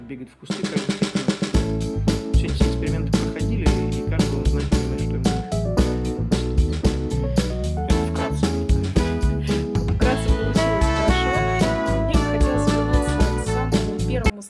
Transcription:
0.50 snare
0.63 snare
0.76 snare
0.89 snare
1.02 snare
1.15 snare
1.28 snare
1.42 snare
1.54 fingered electric bass A1, reed electric piano A3 C#4 E4 A4, kick, snare, closed hi-hat, tambourine
1.81 closed hi-hat, tambourine, muted conga
1.96 fingered electric bass G#1
2.07 reed electric piano A3 C#4 E4 A4, snare, closed hi-hat, tambourine, high conga
2.34 fingered electric bass A1, kick, closed hi-hat, tambourine
2.47 fingered electric bass C#2, snare
2.60 fingered electric bass B1, reed electric piano A3 C4 E4 A4, kick, snare, closed hi-hat, tambourine, muted conga
2.67 reed electric piano C#4
2.86 fingered electric bass A1, closed hi-hat, tambourine, muted conga, low conga
3.13 reed electric piano A3 B3 E4 A4, snare, closed hi-hat, tambourine, high conga
3.20 reed electric piano C#4
3.39 fingered electric bass G#1, closed hi-hat, tambourine, high conga
3.54 high conga
3.66 fingered electric bass A1, reed electric piano A3 D4 F#4 A4, kick, snare, closed hi-hat, tambourine
3.92 closed hi-hat, tambourine, muted conga
4.07 fingered electric bass G#1
4.18 fingered electric bass A1, reed electric piano A3 D4 F#4 A4, snare, closed hi-hat, tambourine, high conga
4.45 fingered electric bass C#2, kick, closed hi-hat, tambourine, low conga
4.59 snare
4.71 fingered electric bass B1, reed electric piano A3 D4 F#4 A4, kick, snare, closed hi-hat, tambourine, muted conga
4.98 fingered electric bass A1, closed hi-hat, tambourine
5.24 reed electric piano A4 F#5, snare, closed hi-hat, tambourine, high conga
5.52 fingered electric bass A1, reed electric piano G#4 E5, closed hi-hat, tambourine, high conga
5.65 reed electric piano F#4 D5, high conga
5.77 fingered electric bass B1, reed electric piano B3 D#4 F#4 A4, kick, snare, closed hi-hat, tambourine
6.05 closed hi-hat, tambourine, muted conga
6.19 fingered electric bass A1
6.31 fingered electric bass B1, reed electric piano B3 D#4 F#4 A4, snare, closed hi-hat, tambourine, high conga
6.57 fingered electric bass D#2, kick, closed hi-hat, tambourine
6.72 snare
6.83 fingered electric bass C#2, reed electric piano B3 D#4 F#4 A4, kick, snare, closed hi-hat, tambourine, muted conga
7.10 fingered electric bass B1, reed electric piano C#4 A4, closed hi-hat, tambourine, muted conga, low conga
7.24 reed electric piano C#5
7.36 reed electric piano D#4 B4, snare, closed hi-hat, tambourine, high conga
7.50 reed electric piano F#4 D#5
7.64 fingered electric bass D#2, closed hi-hat, tambourine, high conga
7.77 reed electric piano A4 F#5, high conga
7.90 fingered electric bass E2, reed electric piano A3 C#4 E4 A4, horn section A3 C#4 E4 A4, kick, snare, closed hi-hat, tambourine
8.16 horn section A3 C#4 E4 A4, closed hi-hat, tambourine, muted conga
8.30 fingered electric bass D2
8.43 fingered electric bass E2, reed electric piano A3 C4 E4 G#4, snare, closed hi-hat, tambourine, high conga
8.49 reed electric piano C#4
8.69 fingered electric bass F#2, kick, closed hi-hat, tambourine, low conga
8.83 snare
8.95 fingered electric bass E2, reed electric piano G#3 B3 E4 G#4, horn section B3 E4 G#4 B4, kick, snare, closed hi-hat, tambourine
9.21 fingered electric bass D2, kick, closed hi-hat, tambourine, muted conga
9.47 reed electric piano G#3 B3 E4 G#4, snare, tambourine, high conga
9.75 fingered electric bass G#1, mid tom, tambourine, high conga
9.88 floor tom, high conga
10.01 fingered electric bass A1, reed electric piano A3 C#4 E4 A4, horn section C#4 E4 A4 C#5, kick, snare, crash, tambourine
10.27 reed electric piano A3 C#4 E4 A4, horn section B3 E4 G#4 B4, kick, closed hi-hat, tambourine, muted conga
10.42 fingered electric bass G#1
10.54 fingered electric bass A1, reed electric piano A3 C#4 E4 A4, horn section C#4 E4 A4 C#5, tenor saxophone E4, snare, closed hi-hat, tambourine, high conga
10.80 fingered electric bass C#2, horn section A3 C#4 E4 A4, kick, closed hi-hat, tambourine
10.95 snare
11.07 fingered electric bass B1, reed electric piano A3 C#4 E4 A4, tenor saxophone F#4, kick, snare, closed hi-hat, tambourine
11.33 fingered electric bass A1, horn section C#4 E4 A4 C#5, closed hi-hat, tambourine, muted conga, low conga
11.59 reed electric piano A3 C#4 E4 F#4, horn section B3 C#4 E4 B4, tenor saxophone E4, snare, closed hi-hat, tambourine, high conga
11.86 fingered electric bass G#1, closed hi-hat, tambourine, high conga
12.14 fingered electric bass A1, reed electric piano A3 D4 F#4 A4, horn section D4 F#4 A4 D5, tenor saxophone D4, kick, snare, closed hi-hat, tambourine
12.39 reed electric piano A3 D4 F#4 A4, horn section C#4 F#4 A4 C#5, kick, closed hi-hat, tambourine, muted conga
12.54 fingered electric bass G#1
12.66 fingered electric bass A1, reed electric piano A3 D4 F#4 A4, horn section D4 F#4 A4 D5, snare, closed hi-hat, tambourine, high conga
12.92 horn section B3 D4 F#4 B4, kick, closed hi-hat, tambourine
13.07 fingered electric bass C#2, snare
13.19 fingered electric bass B1, reed electric piano A3 D4 F#4 A4, kick, snare, closed hi-hat, tambourine, muted conga
13.46 fingered electric bass A1, horn section A3 D4 F#4 A4, closed hi-hat, tambourine, muted conga
13.72 reed electric piano A3 D4 F#4 A4, snare, closed hi-hat, tambourine, high conga
13.99 fingered electric bass A1, closed hi-hat, tambourine, high conga
14.24 fingered electric bass B1, reed electric piano B3 D#4 F#4 A4, tenor saxophone A4, kick, snare, closed hi-hat, tambourine

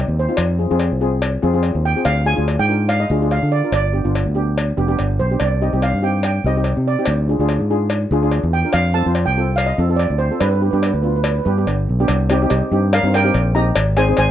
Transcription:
Already playing: steel pan C4 D#4 G4 D#5
0.08 fingered electric bass D#2
0.19 steel pan C5
0.29 steel pan C4 D#4 F4
0.37 fingered electric bass F2, cowbell
0.59 steel pan C4 F4 G#4
0.71 fingered electric bass F2, steel pan C4 F4 G#4
0.79 cowbell
0.92 fingered electric bass C2
1.01 steel pan C4 F4 G#4
1.22 cowbell
1.42 fingered electric bass F2, steel pan C4 F4 G#4
1.54 steel pan C4 F4 G#4
1.63 cowbell
1.75 fingered electric bass D#2
1.85 steel pan G5
1.96 steel pan C4 F4 G#4
2.05 fingered electric bass D2, steel pan F5, cowbell
2.25 steel pan D4 F4 G#4 G#5
2.36 fingered electric bass D2, steel pan D4 F4 G#4
2.48 cowbell
2.59 fingered electric bass G#2, steel pan G5
2.69 steel pan D4 F4 A#4
2.89 steel pan F5, cowbell
3.00 steel pan D#5
3.10 fingered electric bass D2, steel pan D4 F4 G#4
3.22 steel pan D4 F4 G#4
3.31 steel pan F5, cowbell
3.43 fingered electric bass D3
3.52 steel pan D5
3.64 steel pan D4 F4 A#4
3.72 fingered electric bass G1, steel pan D5, cowbell
3.93 steel pan B3 D4 G4
4.05 fingered electric bass G1, steel pan B3 D4 F4
4.15 cowbell
4.26 fingered electric bass D2
4.35 steel pan B3 D4 G4
4.58 cowbell
4.77 fingered electric bass F1, steel pan B3 D4 G4
4.88 steel pan B3 D4 G4
4.99 fingered electric bass G1, cowbell
5.19 fingered electric bass B1, steel pan C5
5.31 steel pan B3 D4 G4
5.40 fingered electric bass C2, steel pan D5, cowbell
5.61 steel pan C4 D#4 G4 D#5
5.73 fingered electric bass C2, steel pan C4 D#4 G4
5.82 steel pan F5, cowbell
5.94 fingered electric bass G2
6.02 steel pan C4 D#4 G4 G5
6.23 steel pan G5, cowbell
6.44 fingered electric bass C2, steel pan C4 D#4 G4 D#5
6.57 steel pan C4 D#4 G4
6.64 cowbell
6.77 fingered electric bass C3
6.88 steel pan D5
6.99 steel pan C4 D#4 G4
7.06 fingered electric bass D2, cowbell
7.29 steel pan D4 F4 G#4
7.39 fingered electric bass D2, steel pan D4 F4 G#4
7.49 cowbell
7.59 fingered electric bass G#2
7.71 steel pan D4 F4 G#4
7.90 cowbell
8.11 fingered electric bass D2, steel pan D4 F4 G#4
8.23 steel pan D4 F4 G#4
8.31 cowbell
8.43 fingered electric bass E2
8.53 steel pan G5
8.65 steel pan D4 F4 A#4
8.73 fingered electric bass F2, steel pan F5, cowbell
8.94 steel pan C4 F4 A4 A5
9.06 fingered electric bass F2, steel pan C4 F4 C5
9.15 cowbell
9.26 fingered electric bass C2, steel pan G5
9.37 steel pan C4 F4 A4
9.56 steel pan F5, cowbell
9.66 steel pan D#5
9.78 fingered electric bass F2, steel pan C4 F4 A4
9.89 steel pan C4 F4 A4
9.96 steel pan D5, cowbell
10.10 fingered electric bass D2
10.18 steel pan C5
10.31 steel pan C4 F4 A4
10.40 fingered electric bass G2, steel pan B4, cowbell
10.49 steel pan B4
10.55 steel pan B4
10.61 steel pan B3 D4 G4 B4
10.71 fingered electric bass G2, steel pan B3 D4 G4 B4
10.78 steel pan B4
10.83 steel pan B4, cowbell
10.93 fingered electric bass D2, steel pan B4
11.02 steel pan B3 D4 F4 B4
11.09 steel pan B4
11.16 steel pan B4
11.23 steel pan B4, cowbell
11.31 steel pan B4
11.39 steel pan B4
11.45 fingered electric bass G2, steel pan B3 D4 G4 B4
11.58 steel pan B3 D4 G4
11.67 fingered electric bass G1, cowbell
11.89 fingered electric bass B1
12.00 steel pan B3 D4 G4
12.08 fingered electric bass C2, cowbell
12.30 steel pan C4 D#4 G4, cowbell
12.42 steel pan C4 D#4 G4
12.50 fingered electric bass C2, steel pan G4 D#5, cowbell
12.71 fingered electric bass G2, steel pan C4 D#4 G4
12.93 steel pan A#4 F5, cowbell
13.03 fingered electric bass G2, steel pan C4 D#4 A#4
13.14 steel pan A#4 G5, cowbell
13.24 steel pan C4 D#4 G4
13.34 fingered electric bass A#1, cowbell
13.55 steel pan C4 D#4 G4 D#5 A#5
13.76 fingered electric bass G#1, cowbell
13.97 steel pan C4 D#4 G#4 C5 G#5, cowbell
14.09 steel pan C4 D#4 G#4
14.17 fingered electric bass G#1, steel pan C5 G#5, cowbell

